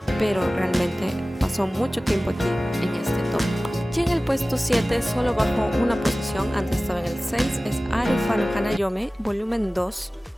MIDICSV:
0, 0, Header, 1, 5, 480
1, 0, Start_track
1, 0, Tempo, 664452
1, 59, Time_signature, 4, 2, 24, 8
1, 6339, End_track
2, 0, Start_track
2, 0, Title_t, "Grand piano"
2, 0, Program_c, 0, 0
2, 0, Control_c, 0, 64, 127
2, 0, Note_on_c, 0, 51, 50
2, 0, Note_on_c, 0, 61, 56
2, 58, Note_on_c, 0, 56, 71
2, 58, Note_on_c, 0, 60, 68
2, 59, Note_on_c, 0, 65, 71
2, 59, Note_on_c, 0, 72, 81
2, 70, Control_c, 0, 64, 0
2, 74, Note_off_c, 0, 61, 0
2, 76, Note_off_c, 0, 51, 0
2, 180, Control_c, 0, 64, 127
2, 236, Note_off_c, 0, 56, 0
2, 236, Note_off_c, 0, 60, 0
2, 236, Note_off_c, 0, 65, 0
2, 236, Note_off_c, 0, 72, 0
2, 297, Note_on_c, 0, 56, 76
2, 297, Note_on_c, 0, 60, 70
2, 297, Note_on_c, 0, 70, 81
2, 299, Note_on_c, 0, 65, 72
2, 1007, Note_off_c, 0, 56, 0
2, 1007, Note_off_c, 0, 60, 0
2, 1007, Note_off_c, 0, 70, 0
2, 1008, Note_off_c, 0, 65, 0
2, 1731, Note_on_c, 0, 61, 79
2, 1733, Note_on_c, 0, 46, 68
2, 1733, Note_on_c, 0, 56, 81
2, 1733, Note_on_c, 0, 65, 75
2, 1733, Note_on_c, 0, 70, 89
2, 1749, Control_c, 0, 64, 0
2, 1873, Control_c, 0, 64, 127
2, 2119, Note_off_c, 0, 61, 0
2, 2120, Note_off_c, 0, 56, 0
2, 2120, Note_off_c, 0, 65, 0
2, 2120, Note_off_c, 0, 70, 0
2, 2213, Note_on_c, 0, 56, 76
2, 2214, Note_on_c, 0, 65, 69
2, 2216, Note_on_c, 0, 61, 75
2, 2216, Note_on_c, 0, 70, 81
2, 2427, Note_off_c, 0, 46, 0
2, 2924, Note_off_c, 0, 56, 0
2, 2925, Note_off_c, 0, 65, 0
2, 2926, Note_off_c, 0, 61, 0
2, 2926, Note_off_c, 0, 70, 0
2, 3415, Note_on_c, 0, 70, 53
2, 3418, Note_on_c, 0, 61, 47
2, 3531, Note_off_c, 0, 70, 0
2, 3532, Note_off_c, 0, 61, 0
2, 3539, Note_on_c, 0, 73, 68
2, 3544, Note_on_c, 0, 65, 58
2, 3653, Note_off_c, 0, 73, 0
2, 3655, Note_off_c, 0, 65, 0
2, 3658, Note_on_c, 0, 75, 61
2, 3772, Note_off_c, 0, 75, 0
2, 3780, Note_on_c, 0, 77, 59
2, 3785, Note_on_c, 0, 68, 49
2, 3901, Note_on_c, 0, 49, 72
2, 3901, Note_on_c, 0, 61, 72
2, 3902, Note_on_c, 0, 56, 78
2, 3903, Note_on_c, 0, 65, 79
2, 3903, Note_on_c, 0, 72, 83
2, 3906, Control_c, 0, 64, 0
2, 4007, Note_off_c, 0, 77, 0
2, 4010, Note_off_c, 0, 68, 0
2, 4040, Control_c, 0, 64, 127
2, 4077, Note_off_c, 0, 56, 0
2, 4077, Note_off_c, 0, 61, 0
2, 4078, Note_off_c, 0, 65, 0
2, 4078, Note_off_c, 0, 72, 0
2, 4141, Note_on_c, 0, 56, 80
2, 4143, Note_on_c, 0, 65, 68
2, 4143, Note_on_c, 0, 72, 85
2, 4144, Note_on_c, 0, 60, 74
2, 4591, Note_off_c, 0, 49, 0
2, 4848, Note_off_c, 0, 56, 0
2, 4849, Note_off_c, 0, 65, 0
2, 4849, Note_off_c, 0, 72, 0
2, 4850, Note_off_c, 0, 60, 0
2, 5817, Note_on_c, 0, 46, 71
2, 5817, Note_on_c, 0, 65, 79
2, 5818, Note_on_c, 0, 70, 94
2, 5819, Note_on_c, 0, 56, 89
2, 5819, Note_on_c, 0, 61, 73
2, 5827, Control_c, 0, 64, 0
2, 5946, Control_c, 0, 64, 127
2, 5995, Note_off_c, 0, 61, 0
2, 5995, Note_off_c, 0, 65, 0
2, 5995, Note_off_c, 0, 70, 0
2, 5996, Note_off_c, 0, 56, 0
2, 6050, Note_on_c, 0, 56, 75
2, 6051, Note_on_c, 0, 61, 74
2, 6051, Note_on_c, 0, 65, 74
2, 6053, Note_on_c, 0, 72, 88
2, 6339, Note_off_c, 0, 46, 0
2, 6339, Note_off_c, 0, 56, 0
2, 6339, Note_off_c, 0, 61, 0
2, 6339, Note_off_c, 0, 65, 0
2, 6339, Note_off_c, 0, 72, 0
2, 6339, End_track
3, 0, Start_track
3, 0, Title_t, "Steel-string acoustic guitar"
3, 0, Program_c, 1, 25
3, 51, Note_on_c, 1, 41, 64
3, 55, Note_on_c, 1, 48, 76
3, 57, Note_on_c, 1, 53, 74
3, 60, Note_on_c, 1, 56, 74
3, 63, Note_on_c, 1, 60, 72
3, 64, Note_on_c, 1, 65, 77
3, 284, Note_off_c, 1, 65, 0
3, 290, Note_off_c, 1, 60, 0
3, 293, Note_on_c, 1, 65, 46
3, 295, Note_off_c, 1, 41, 0
3, 297, Note_off_c, 1, 48, 0
3, 297, Note_off_c, 1, 56, 0
3, 298, Note_off_c, 1, 53, 0
3, 299, Note_on_c, 1, 60, 43
3, 305, Note_on_c, 1, 56, 45
3, 312, Note_on_c, 1, 53, 37
3, 528, Note_off_c, 1, 53, 0
3, 529, Note_off_c, 1, 56, 0
3, 529, Note_on_c, 1, 41, 76
3, 531, Note_off_c, 1, 60, 0
3, 534, Note_off_c, 1, 65, 0
3, 534, Note_on_c, 1, 48, 72
3, 536, Note_on_c, 1, 53, 79
3, 538, Note_on_c, 1, 56, 78
3, 540, Note_on_c, 1, 60, 75
3, 543, Note_on_c, 1, 65, 86
3, 758, Note_off_c, 1, 65, 0
3, 765, Note_off_c, 1, 60, 0
3, 767, Note_on_c, 1, 65, 58
3, 773, Note_off_c, 1, 56, 0
3, 774, Note_off_c, 1, 41, 0
3, 774, Note_on_c, 1, 60, 52
3, 777, Note_off_c, 1, 48, 0
3, 778, Note_off_c, 1, 53, 0
3, 781, Note_on_c, 1, 56, 50
3, 785, Note_on_c, 1, 53, 39
3, 1000, Note_off_c, 1, 53, 0
3, 1008, Note_off_c, 1, 56, 0
3, 1008, Note_on_c, 1, 53, 59
3, 1013, Note_off_c, 1, 65, 0
3, 1015, Note_off_c, 1, 60, 0
3, 1017, Note_on_c, 1, 56, 62
3, 1024, Note_on_c, 1, 60, 65
3, 1029, Note_on_c, 1, 65, 64
3, 1240, Note_off_c, 1, 65, 0
3, 1246, Note_off_c, 1, 60, 0
3, 1249, Note_on_c, 1, 65, 51
3, 1252, Note_off_c, 1, 56, 0
3, 1254, Note_off_c, 1, 53, 0
3, 1254, Note_on_c, 1, 60, 49
3, 1260, Note_on_c, 1, 56, 42
3, 1265, Note_on_c, 1, 53, 42
3, 1486, Note_off_c, 1, 53, 0
3, 1487, Note_off_c, 1, 56, 0
3, 1488, Note_on_c, 1, 41, 75
3, 1491, Note_off_c, 1, 60, 0
3, 1491, Note_on_c, 1, 48, 73
3, 1494, Note_off_c, 1, 65, 0
3, 1495, Note_on_c, 1, 53, 74
3, 1496, Note_on_c, 1, 56, 89
3, 1500, Note_on_c, 1, 60, 82
3, 1501, Note_on_c, 1, 65, 76
3, 1718, Note_off_c, 1, 65, 0
3, 1727, Note_on_c, 1, 65, 58
3, 1734, Note_off_c, 1, 41, 0
3, 1735, Note_off_c, 1, 48, 0
3, 1735, Note_off_c, 1, 60, 0
3, 1737, Note_off_c, 1, 53, 0
3, 1737, Note_off_c, 1, 56, 0
3, 1738, Note_on_c, 1, 61, 50
3, 1746, Note_on_c, 1, 56, 44
3, 1968, Note_off_c, 1, 56, 0
3, 1968, Note_on_c, 1, 46, 68
3, 1970, Note_off_c, 1, 61, 0
3, 1973, Note_off_c, 1, 65, 0
3, 1973, Note_on_c, 1, 53, 79
3, 1976, Note_on_c, 1, 56, 72
3, 1979, Note_on_c, 1, 61, 86
3, 1981, Note_on_c, 1, 65, 82
3, 2200, Note_off_c, 1, 65, 0
3, 2209, Note_on_c, 1, 65, 49
3, 2210, Note_off_c, 1, 61, 0
3, 2214, Note_off_c, 1, 46, 0
3, 2216, Note_off_c, 1, 53, 0
3, 2218, Note_off_c, 1, 56, 0
3, 2219, Note_on_c, 1, 61, 46
3, 2228, Note_on_c, 1, 56, 44
3, 2449, Note_off_c, 1, 56, 0
3, 2451, Note_on_c, 1, 46, 75
3, 2454, Note_off_c, 1, 61, 0
3, 2454, Note_off_c, 1, 65, 0
3, 2456, Note_on_c, 1, 53, 77
3, 2458, Note_on_c, 1, 56, 87
3, 2462, Note_on_c, 1, 61, 90
3, 2465, Note_on_c, 1, 65, 85
3, 2683, Note_off_c, 1, 65, 0
3, 2692, Note_on_c, 1, 65, 60
3, 2694, Note_off_c, 1, 61, 0
3, 2695, Note_off_c, 1, 46, 0
3, 2697, Note_off_c, 1, 53, 0
3, 2698, Note_off_c, 1, 56, 0
3, 2703, Note_on_c, 1, 61, 51
3, 2711, Note_on_c, 1, 56, 43
3, 2929, Note_off_c, 1, 56, 0
3, 2931, Note_on_c, 1, 53, 53
3, 2935, Note_off_c, 1, 65, 0
3, 2936, Note_off_c, 1, 61, 0
3, 2937, Note_on_c, 1, 56, 63
3, 2944, Note_on_c, 1, 61, 57
3, 2950, Note_on_c, 1, 65, 57
3, 3162, Note_off_c, 1, 65, 0
3, 3170, Note_on_c, 1, 65, 54
3, 3173, Note_off_c, 1, 61, 0
3, 3175, Note_off_c, 1, 53, 0
3, 3178, Note_off_c, 1, 56, 0
3, 3182, Note_on_c, 1, 61, 50
3, 3188, Note_on_c, 1, 56, 43
3, 3409, Note_off_c, 1, 56, 0
3, 3409, Note_on_c, 1, 46, 70
3, 3412, Note_off_c, 1, 61, 0
3, 3414, Note_off_c, 1, 65, 0
3, 3415, Note_on_c, 1, 53, 87
3, 3417, Note_on_c, 1, 56, 90
3, 3420, Note_on_c, 1, 61, 76
3, 3424, Note_on_c, 1, 65, 83
3, 3640, Note_off_c, 1, 65, 0
3, 3648, Note_on_c, 1, 65, 59
3, 3650, Note_off_c, 1, 61, 0
3, 3654, Note_off_c, 1, 46, 0
3, 3657, Note_off_c, 1, 53, 0
3, 3658, Note_off_c, 1, 56, 0
3, 3658, Note_on_c, 1, 61, 50
3, 3667, Note_on_c, 1, 56, 42
3, 3887, Note_off_c, 1, 56, 0
3, 3890, Note_on_c, 1, 49, 63
3, 3893, Note_off_c, 1, 65, 0
3, 3893, Note_on_c, 1, 53, 83
3, 3896, Note_on_c, 1, 56, 70
3, 3898, Note_off_c, 1, 61, 0
3, 3901, Note_on_c, 1, 60, 84
3, 3902, Note_on_c, 1, 65, 82
3, 4119, Note_off_c, 1, 65, 0
3, 4127, Note_on_c, 1, 65, 52
3, 4130, Note_off_c, 1, 60, 0
3, 4134, Note_off_c, 1, 49, 0
3, 4136, Note_off_c, 1, 53, 0
3, 4137, Note_off_c, 1, 56, 0
3, 4139, Note_on_c, 1, 60, 43
3, 4147, Note_on_c, 1, 56, 45
3, 4369, Note_off_c, 1, 56, 0
3, 4369, Note_on_c, 1, 49, 81
3, 4371, Note_off_c, 1, 60, 0
3, 4373, Note_off_c, 1, 65, 0
3, 4374, Note_on_c, 1, 53, 80
3, 4377, Note_on_c, 1, 56, 87
3, 4380, Note_on_c, 1, 60, 91
3, 4381, Note_on_c, 1, 65, 90
3, 4603, Note_off_c, 1, 65, 0
3, 4612, Note_off_c, 1, 60, 0
3, 4612, Note_on_c, 1, 65, 66
3, 4613, Note_off_c, 1, 49, 0
3, 4616, Note_off_c, 1, 53, 0
3, 4618, Note_off_c, 1, 56, 0
3, 4621, Note_on_c, 1, 60, 52
3, 4631, Note_on_c, 1, 56, 47
3, 4850, Note_off_c, 1, 56, 0
3, 4850, Note_on_c, 1, 53, 62
3, 4855, Note_off_c, 1, 65, 0
3, 4857, Note_off_c, 1, 60, 0
3, 4858, Note_on_c, 1, 56, 60
3, 4865, Note_on_c, 1, 60, 72
3, 4871, Note_on_c, 1, 65, 59
3, 5083, Note_off_c, 1, 65, 0
3, 5091, Note_on_c, 1, 65, 55
3, 5093, Note_off_c, 1, 60, 0
3, 5094, Note_off_c, 1, 53, 0
3, 5098, Note_off_c, 1, 56, 0
3, 5102, Note_on_c, 1, 60, 44
3, 5110, Note_on_c, 1, 56, 45
3, 5329, Note_off_c, 1, 56, 0
3, 5332, Note_on_c, 1, 49, 82
3, 5333, Note_off_c, 1, 60, 0
3, 5335, Note_off_c, 1, 65, 0
3, 5336, Note_on_c, 1, 53, 78
3, 5338, Note_on_c, 1, 56, 95
3, 5342, Note_on_c, 1, 60, 99
3, 5345, Note_on_c, 1, 65, 83
3, 5560, Note_off_c, 1, 65, 0
3, 5569, Note_on_c, 1, 65, 57
3, 5570, Note_off_c, 1, 60, 0
3, 5575, Note_off_c, 1, 49, 0
3, 5577, Note_off_c, 1, 53, 0
3, 5578, Note_off_c, 1, 56, 0
3, 5579, Note_on_c, 1, 60, 54
3, 5589, Note_on_c, 1, 56, 51
3, 5808, Note_off_c, 1, 56, 0
3, 5811, Note_on_c, 1, 46, 79
3, 5813, Note_off_c, 1, 65, 0
3, 5815, Note_on_c, 1, 53, 87
3, 5817, Note_on_c, 1, 56, 84
3, 5818, Note_off_c, 1, 60, 0
3, 5820, Note_on_c, 1, 61, 91
3, 5824, Note_on_c, 1, 65, 84
3, 6042, Note_off_c, 1, 65, 0
3, 6051, Note_on_c, 1, 65, 55
3, 6054, Note_off_c, 1, 46, 0
3, 6054, Note_off_c, 1, 61, 0
3, 6056, Note_off_c, 1, 53, 0
3, 6057, Note_off_c, 1, 56, 0
3, 6062, Note_on_c, 1, 61, 47
3, 6070, Note_on_c, 1, 56, 43
3, 6288, Note_off_c, 1, 56, 0
3, 6290, Note_on_c, 1, 46, 78
3, 6292, Note_off_c, 1, 61, 0
3, 6293, Note_on_c, 1, 53, 89
3, 6294, Note_off_c, 1, 65, 0
3, 6297, Note_on_c, 1, 56, 85
3, 6300, Note_on_c, 1, 61, 96
3, 6304, Note_on_c, 1, 65, 89
3, 6339, Note_off_c, 1, 46, 0
3, 6339, Note_off_c, 1, 53, 0
3, 6339, Note_off_c, 1, 56, 0
3, 6339, Note_off_c, 1, 61, 0
3, 6339, Note_off_c, 1, 65, 0
3, 6339, End_track
4, 0, Start_track
4, 0, Title_t, "Fingered electric bass"
4, 0, Program_c, 2, 33
4, 57, Note_on_c, 2, 29, 92
4, 255, Note_off_c, 2, 29, 0
4, 298, Note_on_c, 2, 29, 83
4, 496, Note_off_c, 2, 29, 0
4, 537, Note_on_c, 2, 29, 90
4, 735, Note_off_c, 2, 29, 0
4, 777, Note_on_c, 2, 29, 86
4, 975, Note_off_c, 2, 29, 0
4, 1016, Note_on_c, 2, 29, 81
4, 1214, Note_off_c, 2, 29, 0
4, 1258, Note_on_c, 2, 29, 82
4, 1455, Note_off_c, 2, 29, 0
4, 1497, Note_on_c, 2, 29, 92
4, 1695, Note_off_c, 2, 29, 0
4, 1738, Note_on_c, 2, 34, 87
4, 2132, Note_off_c, 2, 34, 0
4, 2217, Note_on_c, 2, 34, 92
4, 2414, Note_off_c, 2, 34, 0
4, 2456, Note_on_c, 2, 34, 91
4, 2654, Note_off_c, 2, 34, 0
4, 2699, Note_on_c, 2, 34, 97
4, 2896, Note_off_c, 2, 34, 0
4, 2937, Note_on_c, 2, 34, 83
4, 3134, Note_off_c, 2, 34, 0
4, 3180, Note_on_c, 2, 34, 85
4, 3376, Note_off_c, 2, 34, 0
4, 3416, Note_on_c, 2, 34, 99
4, 3614, Note_off_c, 2, 34, 0
4, 3663, Note_on_c, 2, 34, 83
4, 3858, Note_off_c, 2, 34, 0
4, 3897, Note_on_c, 2, 37, 95
4, 4094, Note_off_c, 2, 37, 0
4, 4138, Note_on_c, 2, 37, 93
4, 4335, Note_off_c, 2, 37, 0
4, 4376, Note_on_c, 2, 37, 105
4, 4574, Note_off_c, 2, 37, 0
4, 4614, Note_on_c, 2, 37, 92
4, 4812, Note_off_c, 2, 37, 0
4, 4856, Note_on_c, 2, 37, 89
4, 5054, Note_off_c, 2, 37, 0
4, 5096, Note_on_c, 2, 37, 80
4, 5293, Note_off_c, 2, 37, 0
4, 5337, Note_on_c, 2, 37, 104
4, 5534, Note_off_c, 2, 37, 0
4, 5574, Note_on_c, 2, 37, 101
4, 5772, Note_off_c, 2, 37, 0
4, 6339, End_track
5, 0, Start_track
5, 0, Title_t, "Drums"
5, 57, Note_on_c, 9, 49, 71
5, 58, Note_on_c, 9, 36, 97
5, 129, Note_off_c, 9, 49, 0
5, 130, Note_off_c, 9, 36, 0
5, 300, Note_on_c, 9, 42, 60
5, 300, Note_on_c, 9, 43, 58
5, 372, Note_off_c, 9, 42, 0
5, 373, Note_off_c, 9, 43, 0
5, 537, Note_on_c, 9, 38, 93
5, 538, Note_on_c, 9, 36, 87
5, 538, Note_on_c, 9, 39, 81
5, 540, Note_on_c, 9, 42, 73
5, 609, Note_off_c, 9, 38, 0
5, 610, Note_off_c, 9, 36, 0
5, 611, Note_off_c, 9, 39, 0
5, 613, Note_off_c, 9, 42, 0
5, 658, Note_on_c, 9, 42, 51
5, 730, Note_off_c, 9, 42, 0
5, 782, Note_on_c, 9, 42, 71
5, 855, Note_off_c, 9, 42, 0
5, 1018, Note_on_c, 9, 36, 114
5, 1020, Note_on_c, 9, 42, 79
5, 1091, Note_off_c, 9, 36, 0
5, 1092, Note_off_c, 9, 42, 0
5, 1260, Note_on_c, 9, 42, 64
5, 1332, Note_off_c, 9, 42, 0
5, 1497, Note_on_c, 9, 38, 86
5, 1497, Note_on_c, 9, 42, 62
5, 1498, Note_on_c, 9, 36, 90
5, 1499, Note_on_c, 9, 39, 67
5, 1569, Note_off_c, 9, 38, 0
5, 1569, Note_off_c, 9, 42, 0
5, 1570, Note_off_c, 9, 36, 0
5, 1571, Note_off_c, 9, 39, 0
5, 1619, Note_on_c, 9, 43, 59
5, 1691, Note_off_c, 9, 43, 0
5, 1736, Note_on_c, 9, 42, 69
5, 1738, Note_on_c, 9, 36, 81
5, 1808, Note_off_c, 9, 42, 0
5, 1810, Note_off_c, 9, 36, 0
5, 1861, Note_on_c, 9, 43, 59
5, 1933, Note_off_c, 9, 43, 0
5, 1977, Note_on_c, 9, 42, 68
5, 2050, Note_off_c, 9, 42, 0
5, 2217, Note_on_c, 9, 42, 58
5, 2217, Note_on_c, 9, 43, 62
5, 2289, Note_off_c, 9, 42, 0
5, 2290, Note_off_c, 9, 43, 0
5, 2338, Note_on_c, 9, 38, 37
5, 2411, Note_off_c, 9, 38, 0
5, 2455, Note_on_c, 9, 38, 96
5, 2457, Note_on_c, 9, 36, 89
5, 2457, Note_on_c, 9, 39, 73
5, 2459, Note_on_c, 9, 42, 77
5, 2527, Note_off_c, 9, 38, 0
5, 2529, Note_off_c, 9, 36, 0
5, 2529, Note_off_c, 9, 39, 0
5, 2531, Note_off_c, 9, 42, 0
5, 2574, Note_on_c, 9, 42, 49
5, 2646, Note_off_c, 9, 42, 0
5, 2699, Note_on_c, 9, 42, 75
5, 2771, Note_off_c, 9, 42, 0
5, 2937, Note_on_c, 9, 36, 113
5, 2938, Note_on_c, 9, 42, 81
5, 3009, Note_off_c, 9, 36, 0
5, 3010, Note_off_c, 9, 42, 0
5, 3180, Note_on_c, 9, 42, 59
5, 3252, Note_off_c, 9, 42, 0
5, 3298, Note_on_c, 9, 42, 46
5, 3370, Note_off_c, 9, 42, 0
5, 3416, Note_on_c, 9, 38, 99
5, 3416, Note_on_c, 9, 42, 72
5, 3417, Note_on_c, 9, 36, 89
5, 3418, Note_on_c, 9, 39, 80
5, 3488, Note_off_c, 9, 38, 0
5, 3488, Note_off_c, 9, 42, 0
5, 3489, Note_off_c, 9, 36, 0
5, 3490, Note_off_c, 9, 39, 0
5, 3537, Note_on_c, 9, 43, 60
5, 3609, Note_off_c, 9, 43, 0
5, 3655, Note_on_c, 9, 42, 66
5, 3727, Note_off_c, 9, 42, 0
5, 3778, Note_on_c, 9, 43, 60
5, 3850, Note_off_c, 9, 43, 0
5, 3897, Note_on_c, 9, 36, 104
5, 3898, Note_on_c, 9, 42, 85
5, 3970, Note_off_c, 9, 36, 0
5, 3970, Note_off_c, 9, 42, 0
5, 4136, Note_on_c, 9, 42, 64
5, 4136, Note_on_c, 9, 43, 58
5, 4208, Note_off_c, 9, 42, 0
5, 4208, Note_off_c, 9, 43, 0
5, 4259, Note_on_c, 9, 38, 31
5, 4331, Note_off_c, 9, 38, 0
5, 4376, Note_on_c, 9, 38, 95
5, 4377, Note_on_c, 9, 36, 88
5, 4378, Note_on_c, 9, 39, 77
5, 4380, Note_on_c, 9, 42, 87
5, 4449, Note_off_c, 9, 36, 0
5, 4449, Note_off_c, 9, 38, 0
5, 4450, Note_off_c, 9, 39, 0
5, 4452, Note_off_c, 9, 42, 0
5, 4494, Note_on_c, 9, 42, 49
5, 4566, Note_off_c, 9, 42, 0
5, 4617, Note_on_c, 9, 42, 68
5, 4690, Note_off_c, 9, 42, 0
5, 4857, Note_on_c, 9, 42, 88
5, 4858, Note_on_c, 9, 36, 114
5, 4929, Note_off_c, 9, 42, 0
5, 4930, Note_off_c, 9, 36, 0
5, 5100, Note_on_c, 9, 43, 53
5, 5102, Note_on_c, 9, 42, 70
5, 5173, Note_off_c, 9, 43, 0
5, 5175, Note_off_c, 9, 42, 0
5, 5338, Note_on_c, 9, 36, 95
5, 5338, Note_on_c, 9, 38, 93
5, 5338, Note_on_c, 9, 42, 67
5, 5340, Note_on_c, 9, 39, 78
5, 5410, Note_off_c, 9, 36, 0
5, 5410, Note_off_c, 9, 42, 0
5, 5411, Note_off_c, 9, 38, 0
5, 5412, Note_off_c, 9, 39, 0
5, 5456, Note_on_c, 9, 43, 64
5, 5528, Note_off_c, 9, 43, 0
5, 5574, Note_on_c, 9, 42, 75
5, 5647, Note_off_c, 9, 42, 0
5, 5699, Note_on_c, 9, 43, 70
5, 5771, Note_off_c, 9, 43, 0
5, 6339, End_track
0, 0, End_of_file